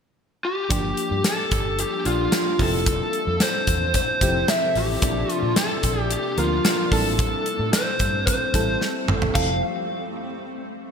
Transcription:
0.45 G4
0.69 G1 F3 G3 A#3 D4 F4 G4, kick, closed hi-hat
0.97 closed hi-hat
1.11 G2
1.24 A4, snare, closed hi-hat
1.51 G1, kick, closed hi-hat
1.79 G4, closed hi-hat
2.05 A#1 F3 A#3 D4 F4 G4, closed hi-hat
2.32 snare, closed hi-hat
2.58 F1 C3 F3 C4 E4 G4 A4, kick, open hi-hat
2.66 A4
2.86 kick, closed hi-hat
3.13 closed hi-hat
3.27 F2
3.40 C5, snare, closed hi-hat
3.67 E2, kick, closed hi-hat
3.94 C5, kick, closed hi-hat
4.21 F1 F3 C4 E4 G4, kick, closed hi-hat
4.48 E5, snare, closed hi-hat
4.75 A1 G4, open hi-hat
5.02 A#1 F3 A#3 D4 D5, kick, closed hi-hat
5.30 F4, closed hi-hat
5.43 A#2
5.56 A4, snare, closed hi-hat
5.83 A#1, kick, closed hi-hat
6.02 G4
6.11 G4, closed hi-hat
6.37 D2 F3 A#3 C4 F4 A#4, closed hi-hat
6.44 D4
6.65 snare, closed hi-hat
6.91 A1 G3 A3 C4 E4 A4, kick, open hi-hat
7.19 kick, closed hi-hat
7.46 closed hi-hat
7.59 A2
7.73 C5, snare, closed hi-hat
7.99 G2, kick, closed hi-hat
8.27 C5, kick, closed hi-hat
8.54 A1 G3 C4 E4 A4, kick, closed hi-hat
8.81 snare
9.08 G1, mid tom
9.22 floor tom
9.35 F1 F3 C4 E4 A4 F5, kick, crash

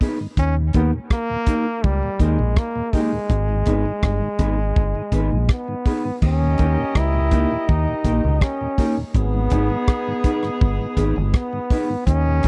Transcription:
0.01 B3 D#4 G#4 B4, kick, open hi-hat
0.20 G#2 D#3
0.37 D#2 C#4, kick, hi-hat pedal
0.57 D#2 A#2
0.73 D#2 A#3 B3 D#4 G4 A#4, kick, closed hi-hat
0.93 D#2 A#2
1.10 A#3, kick, cross-stick
1.30 D#2 A#2
1.46 A#3 D#4 G4 A#4, kick, closed hi-hat
1.67 muted clean electric guitar stroke
1.84 C#2 G3, kick
2.03 D#2 A#2
2.19 D#2 G#3 A#3 D#4 G4 A#4, kick, closed hi-hat
2.39 A#1 D#2 A#2
2.56 A#3, kick, cross-stick
2.75 D#2 A#2
2.93 G#3 A#3 D#4 G4 A#4, kick, open hi-hat
3.12 D#2 A#2
3.30 G#1, kick, hi-hat pedal
3.49 G#2 D#3
3.66 G#1 B3 D#4 G#4 B4, kick, closed hi-hat
3.86 G#2 D#3
4.03 G1, kick, cross-stick
4.22 G#2 D#3
4.39 G#1 B3 D#4 G#4 B4, kick, closed hi-hat
4.58 muted clean electric guitar stroke
4.76 G1, kick
4.95 G#2 D#3
5.12 G#1 B3 D#4 G#4 B4, kick, closed hi-hat
5.32 A#1 G#2 D#3
5.49 B3, kick, cross-stick
5.68 G#2 D#3
5.85 B3 D#4 G#4 B4, kick, open hi-hat
6.05 G#2 D#3
6.22 D#2 C#4 G4 A#4 D#5, kick, crash
6.42 D#2 A#2
6.58 D#2 A#3 D#4 G4 A#4, kick, closed hi-hat
6.79 D#2 A#2
6.95 C#2 E4, kick, cross-stick
7.14 D#2 A#2
7.31 A#3 D#4 G4 A#4, kick, closed hi-hat
7.51 D#2 A#2
7.69 D#2 D#4, kick
7.88 D#2 A#2
8.04 A#1 A#3 D#4 G4 A#4, kick, closed hi-hat
8.24 C#2 D#2 A#2
8.41 C#4, kick, cross-stick
8.61 D#2 A#2
8.78 A#3 D#4 G4 A#4, kick, open hi-hat
8.97 D#2 A#2
9.14 G#1 B3 D#4 G#4, kick, hi-hat pedal
9.34 G#2 D#3
9.50 G#1 B3 D#4 G#4 B4, kick, closed hi-hat
9.70 G#2 D#3
9.88 kick, cross-stick
10.07 G#2 D#3
10.24 B3 D#4 G#4 B4, kick, closed hi-hat
10.43 G#2 D#3, cross-stick
10.61 G1, kick
10.80 G#2 D#3
10.97 G#1 B3 D#4 G#4 B4, kick, closed hi-hat
11.16 G1 G#2 D#3
11.34 B3, kick, cross-stick
11.53 G#2 D#3
11.70 B3 D#4 G#4 B4, kick, open hi-hat
11.90 G#2 D#3
12.06 D#2 C#4 G4 A#4 D#5, kick, hi-hat pedal
12.26 D#2 A#2
12.43 A#3, kick, closed hi-hat

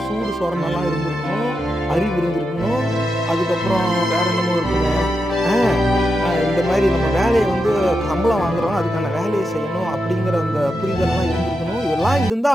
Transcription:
Already playing: C3 G3 C4 E4 G4 C5 E5 G5 C6
0.04 C5
0.20 C4 E4 G4 C5 E5 C6
0.39 G4
0.50 B5
0.55 D2 D3 D4 F4 A4 A5 C6
0.73 C4
0.88 C4 F4 A4 C5 D5
1.07 C5
1.23 F3 C4 F4 B4 C5 D5 G5
1.41 F4
1.56 D2 D3 A4 F5
1.73 C4
1.90 C4 F4 B4 C5 D5
2.08 C5
2.24 C4 F4 A4 C5 D5
2.42 F4
2.57 A1 A2 E3 E4 A4 E5 C6
2.74 C4
2.91 C4 E4 C5 E5
3.10 C5
3.27 C4 E4 C5 E5
3.44 E4
3.60 A1 A2 C6
3.77 C4
3.95 C4 E4 C5 E5
4.12 C5
4.30 C4 E4 A4 C5 E5
4.47 E4
4.62 B1 B2 G3 D4 G4 B5
4.79 D4
4.96 B3 G4 D5
5.13 G4
5.30 B3 G4 D5 A5
5.46 G4
5.62 B1 B2 G5
5.79 D4
5.95 B3 G4 B4 D5
6.13 G4
6.29 B3 G4 A4 D5 F5
6.47 G4
6.63 C2 C3 G3 C4 E4 G4 C5 E5 C6
6.80 E4
6.97 A4 C5
7.16 E5
7.32 E1 E2 C4 G4 C5 G5
7.50 G4
7.65 D2 D3 F3 A3 D4 F4 A4 G5 D6
7.82 D4
8.00 A3 D4 F4 A4 F5
8.18 D5
8.36 E1 E2 E3 G#3 D4 E4 G#4 B4
8.54 E4 G#4
8.72 A1 A2 E3 A3 E4 A4 B4 E6
8.80 A2
8.89 A2 C4
8.96 A2
9.05 A2 E4 A4
9.09 A2 A3 E4 A4 C5 C6
9.22 A2
9.28 A2 C5
9.38 A2
9.45 A2 A4
9.54 A2
9.63 A2
9.67 A2 E4
9.78 A2
9.84 A2 E6
9.93 A2
10.01 A2 C4
10.08 A2
10.17 A2 A4
10.22 E6
10.26 A2
10.34 A2
10.40 A2 C5
10.50 A2
10.57 A2 A4 C5 E5
10.65 A2
10.73 A2 E4
10.80 A2
10.93 E1 E2 F#5 A5
11.02 B2
11.10 E4
11.20 B4
11.30 E4 B4 E5 G5
11.40 E5
11.49 B5
11.58 E5
11.65 E4 B4 E5 G5
11.75 E4
11.84 B3
11.93 B2
12.00 F#1 F#2 F#5 A5
12.10 F#3
12.17 D#4 G5 B5
12.27 A4

